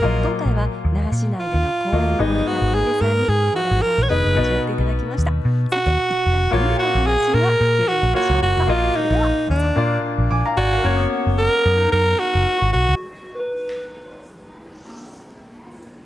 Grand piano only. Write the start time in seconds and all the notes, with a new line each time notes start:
0.02 A#2 F#3 A#3 F4 D#5
1.92 A#3 F4 F#4 D#5
2.19 G#2 B3 D#4 G#4 D#5
4.09 B3 D#4 G#4 D#5
4.35 B2 B3 D#4 F#4 D#5
6.51 A#2 A#3 F4 F#4 C#5
8.14 A#3 F4 F#4 C#5
8.67 A#2 A#3 F4 F#4 D#5
9.75 A#2 A#3 D4 F4 D5
10.31 G#5 D6
10.46 F5 A#5
10.57 D5 G#5
10.72 A#4 F5
10.83 A#3 C#4 F#4 C#5